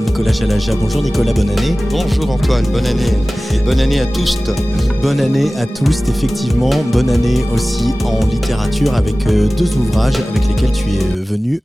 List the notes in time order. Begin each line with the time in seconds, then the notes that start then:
Already playing: D3 G3 A#3 G4 A#4 D5 G5 D6
0.07 G1 G#3 G#4, kick, closed hi-hat
0.29 G1 A#3 A#4, kick, closed hi-hat
0.50 closed hi-hat
0.72 F3 F4, closed hi-hat
0.93 G3 G4, closed hi-hat
1.14 G1 G#3 G#4, closed hi-hat
1.36 G1 A#3 A#4, kick, closed hi-hat
1.57 snare, closed hi-hat
1.77 D3 G3 G#3 A#3 G4 G#4 A#4, closed hi-hat
1.90 closed hi-hat
2.00 G3 G4, closed hi-hat
2.12 G1, kick
2.22 closed hi-hat
2.40 G#1 D#3 F3 G#3 C4 C5 D#5 G#5 D#6, kick, closed hi-hat
2.44 F4 G#4 C5
2.64 G3 G4, closed hi-hat
2.86 G#3 G#4, closed hi-hat
3.07 G#1 A#3 A#4, kick, closed hi-hat
3.29 snare, closed hi-hat
3.50 G#1 G#3 G#4, kick, closed hi-hat
3.72 G#1 A#3 A#4, kick, closed hi-hat
3.93 closed hi-hat
4.15 F3 F4, closed hi-hat
4.36 G3 G4, closed hi-hat
4.57 G#1 G#3 G#4, closed hi-hat
4.79 G#1 A#3 A#4, kick, closed hi-hat
4.90 cross-stick
5.22 G#3 G#4
5.43 G3 G4
5.84 G1 D3 F3 G3 A#3 F4 A#4 D5 G5 D6, kick, closed hi-hat
5.89 G4 A#4
6.07 G3 G4, closed hi-hat
6.19 F1
6.29 G#3 G#4, closed hi-hat
6.50 G1 A#3 A#4, kick, closed hi-hat
6.72 snare, closed hi-hat
6.93 G1 G#3 G#4, kick, closed hi-hat
7.14 G1 A#3 A#4, kick, closed hi-hat
7.36 closed hi-hat
7.57 F3 F4, closed hi-hat
7.79 G3 G4, closed hi-hat
8.00 G1 G#3 G#4, closed hi-hat
8.22 G1 A#3 A#4, kick, closed hi-hat
8.43 snare, closed hi-hat
8.63 D3 G3 G#3 A#3 G4 G#4 A#4, closed hi-hat
8.76 closed hi-hat
8.86 G3 G4, closed hi-hat
8.98 G1, kick
9.08 closed hi-hat
9.25 G#1 D#3 F3 G#3 C4 C5 D#5 G#5 D#6, kick, closed hi-hat
9.30 F4 G#4 C5
9.50 G3 G4, closed hi-hat
9.72 G#3 G#4, closed hi-hat
9.93 G#1 A#3 A#4, kick, closed hi-hat
10.15 snare, closed hi-hat
10.36 G#1 G#3 G#4, kick, closed hi-hat
10.57 G#1 A#3 A#4, kick, closed hi-hat
10.79 closed hi-hat
11.00 F3 F4, closed hi-hat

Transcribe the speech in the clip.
Nicolas Chalaja. Bonjour Nicolas, bonne année. Bonjour Antoine, bonne année. Et bonne année à tous. Bonne année à tous, effectivement. Bonne année aussi en littérature avec euh, deux ouvrages avec lesquels tu es euh, venu